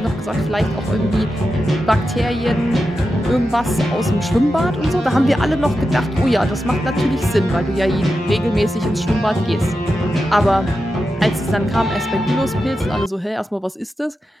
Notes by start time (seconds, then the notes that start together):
Already playing: G#1 G#2
0.07 kick, shaker
0.33 floor tom, shaker
0.46 shaker
0.59 C2 C3, kick, floor tom, shaker
0.84 mid tom, shaker
0.99 mid tom
1.11 D1 D2, kick, floor tom, shaker
1.37 mid tom, shaker
1.51 floor tom, shaker
1.64 snare, shaker
1.91 G#1 G#2, kick, floor tom, mid tom, shaker
2.05 shaker
2.17 D1 D2, kick, shaker
2.44 F1 F2, floor tom
2.59 shaker
2.71 snare, floor tom, shaker
2.96 C2 C3, kick, mid tom, shaker
3.12 mid tom
3.23 C2 C3, kick, floor tom, shaker
3.49 shaker
3.65 floor tom
3.77 F2 F3, snare, shaker
4.04 floor tom, mid tom, shaker
4.31 kick, shaker
4.58 floor tom, shaker
4.71 shaker
4.83 A#2 A#3, kick, floor tom, shaker
5.10 mid tom, shaker
5.24 mid tom
5.36 C2 C3, kick, floor tom, shaker
5.64 mid tom, shaker
5.77 floor tom
5.89 snare, shaker
6.15 F2 F3, kick, floor tom, mid tom, shaker
6.42 C2 C3, kick, shaker
6.67 D2 D3, floor tom, shaker
6.81 shaker
6.95 snare, floor tom, shaker
7.22 A#2 A#3, kick, mid tom, shaker
7.35 mid tom
7.49 C2 C3, kick, floor tom, shaker
7.75 shaker
7.89 floor tom
8.01 F2 F3, snare, shaker
8.28 floor tom, mid tom, shaker
8.55 kick, shaker
8.82 floor tom, shaker
8.95 shaker
9.07 A#2 A#3, kick, floor tom, shaker
9.35 mid tom, shaker
9.48 mid tom
9.60 F2 F3, kick, floor tom, shaker
9.86 F2 F3, kick, mid tom, shaker
9.99 floor tom, shaker
10.13 D2 D3, snare, shaker
10.40 C2 C3, kick, floor tom, mid tom, shaker
10.67 A#1 A#2, kick, shaker
10.94 floor tom
11.07 shaker
11.20 C2 C3, snare, floor tom, shaker
11.47 mid tom, shaker
11.60 mid tom
11.74 D2 A4, kick, floor tom, crash
11.87 floor tom
12.00 D2
12.13 floor tom
12.27 snare
12.40 floor tom
12.53 D2, floor tom, mid tom
12.80 C5, kick, floor tom
12.94 floor tom